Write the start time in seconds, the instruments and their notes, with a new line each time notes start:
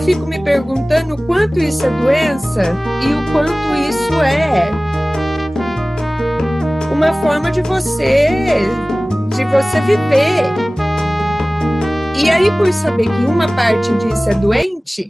Already playing: fingered electric bass D#2, grand piano D#3 D#4
0.12 high bongo, high conga, maracas
0.34 grand piano G3 G4, high bongo, high conga, maracas
0.54 high bongo, high conga, maracas
0.75 fingered electric bass A#1, grand piano F4 F5, high bongo, maracas
0.96 high bongo, high conga, maracas
1.17 grand piano A#3 A#4, high conga, maracas
1.38 fingered electric bass D#2, high conga, maracas
1.52 low bongo
1.59 grand piano D#3 D#4, maracas
1.66 low bongo
1.80 grand piano D#3 D#4 D#5, trumpet F4, high bongo, high conga, maracas
2.01 high bongo, high conga, maracas
2.22 grand piano G3 G4 G5, high bongo, high conga, maracas
2.43 fingered electric bass A#1, grand piano D#4 D#5 D#6, high bongo, high conga, maracas
2.64 trumpet G4, high bongo, high conga, maracas
2.85 grand piano A#3 A#4 A#5, high conga, maracas
3.05 fingered electric bass G#1, high bongo, low bongo, high conga, maracas
3.27 grand piano D#3 D#4 D#5, high bongo, maracas
3.47 trumpet G#4, high bongo, maracas
3.68 grand piano F#3 F#4 F#5, high bongo, high conga, maracas
3.89 trumpet A#4, high bongo, high conga, maracas
4.09 fingered electric bass D#2, grand piano D#4 D#5 D#6, trumpet A#4, high bongo, maracas
4.31 trumpet G#4, high bongo, high conga, low conga, maracas
4.51 grand piano G#3 G#4 G#5, high bongo, high conga, maracas
4.72 fingered electric bass D#2, high bongo, low bongo, high conga, maracas
4.93 grand piano D#3 D#4 D#5, maracas
5.14 grand piano D#3 D#4 D#5, trumpet G4, high bongo, high conga, maracas
5.35 trumpet G4, high bongo, high conga, maracas
5.56 grand piano G3 G4 G5, trumpet F4, high bongo, high conga, maracas
5.76 fingered electric bass A#1, grand piano D#4 D#5 D#6, high bongo, high conga, maracas
5.97 trumpet D#4, high bongo, high conga, maracas
6.18 grand piano A#3 A#4 A#5, high conga, maracas
6.38 fingered electric bass D#2, trumpet G4, high bongo, low bongo, high conga, maracas
6.60 grand piano D#3 D#4 D#5, trumpet D#4, high bongo, maracas
6.81 high bongo, high conga, maracas
7.02 grand piano G3 G4 G5, high bongo, high conga, maracas
7.22 high bongo, high conga, maracas
7.43 fingered electric bass A#1, grand piano D#4 D#5 D#6, high bongo, maracas
7.64 high bongo, high conga, low conga, maracas
7.85 grand piano A#3 A#4 A#5, high bongo, high conga, maracas
8.05 fingered electric bass G#1, high bongo, low bongo, high conga, maracas
8.27 grand piano D#3 D#4 D#5, high conga, maracas
8.48 grand piano D#3 D#4 D#5, trumpet F4, high bongo, maracas
8.69 high bongo, high conga, maracas
8.89 grand piano F#3 F#4 F#5, high bongo, high conga, maracas
9.10 fingered electric bass G#2, grand piano D#4 D#5 D#6, high bongo, high conga, maracas
9.31 trumpet F#4, high bongo, high conga, maracas
9.52 grand piano G#3 G#4 G#5, high conga, maracas
9.72 fingered electric bass G#2, high bongo, low bongo, high conga, maracas
9.93 grand piano D#3 D#4 D#5, high bongo, maracas
10.14 trumpet G#4, high bongo, high conga, maracas
10.35 grand piano F#3 F#4 F#5, high bongo, high conga, maracas
10.56 trumpet A#4, high bongo, high conga, maracas
10.77 fingered electric bass D#2, grand piano D#4 D#5 D#6, trumpet G#4, high bongo, maracas
10.98 high bongo, high conga, low conga, maracas
11.19 grand piano G#3 G#4 G#5, high bongo, high conga, low conga, maracas
11.39 fingered electric bass D#2, high bongo, low bongo, high conga, maracas
11.61 grand piano D#3 D#4 D#5, high conga, maracas
11.81 grand piano D#3 D#4 D#5, trumpet G4, high bongo, high conga, maracas
12.02 high bongo, high conga, maracas
12.23 grand piano G3 G4 G5, trumpet F4, high bongo, high conga, maracas
12.43 fingered electric bass G2, grand piano D#4 D#5 D#6, high bongo, high conga, maracas
12.64 trumpet D#4, high bongo, high conga, maracas
12.85 grand piano A#3 A#4 A#5, trumpet F4, high conga, maracas
13.06 fingered electric bass G2, trumpet G4, high bongo, low bongo, high conga, maracas
13.27 grand piano F3 F4 F5, trumpet F4, high bongo, high conga, maracas
13.48 high bongo, maracas
13.68 grand piano A#3 A#4 A#5, high bongo, maracas
13.89 high bongo, high conga, maracas
14.10 fingered electric bass C2, grand piano E4 E5 E6, high bongo, maracas
14.31 high bongo, high conga, low conga, maracas
14.52 grand piano A#3 A#4 A#5, high bongo, high conga, maracas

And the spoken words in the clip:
fico me perguntando o quanto isso é doença e o quanto isso é uma forma de você de você viver. E aí por saber que uma parte disso é doente,